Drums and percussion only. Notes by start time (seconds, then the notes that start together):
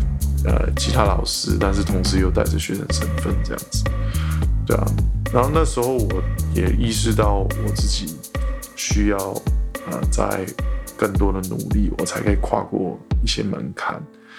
0.22 shaker
0.38 shaker
0.49 kick, shaker
0.77 cross-stick, shaker
0.94 shaker
1.05 kick, shaker
1.34 shaker
1.50 shaker
1.61 kick, cross-stick, shaker
1.89 low conga, shaker
2.05 low conga, shaker
2.17 kick, shaker
2.46 shaker
2.62 shaker
2.74 shaker
2.90 cross-stick
3.01 cross-stick, shaker
3.18 cross-stick, shaker
3.30 kick, shaker
3.59 shaker
3.75 shaker
3.86 kick, cross-stick, shaker
4.15 shaker
4.31 shaker
4.42 kick, shaker
4.71 shaker
4.87 shaker
4.98 kick, shaker
5.26 cross-stick, shaker
5.43 shaker
5.54 kick, shaker
5.83 shaker
5.99 shaker
6.10 kick, cross-stick, shaker
6.39 shaker
6.55 shaker
6.66 kick, shaker
6.95 shaker
7.11 shaker
7.22 kick, shaker
7.50 cross-stick, shaker
7.67 shaker
7.78 kick, shaker
8.07 shaker
8.24 shaker
8.35 kick, cross-stick, shaker
8.63 shaker
8.79 shaker
8.91 kick, shaker
9.19 shaker
9.36 shaker
9.47 kick, shaker
9.75 cross-stick, shaker
9.92 shaker
10.03 kick, shaker
10.31 shaker
10.48 shaker
10.59 kick, cross-stick, shaker
10.88 shaker
11.04 shaker
11.15 kick, shaker
11.44 shaker
11.60 shaker
11.71 kick, shaker
11.99 cross-stick, shaker
12.16 shaker
12.27 kick
13.11 kick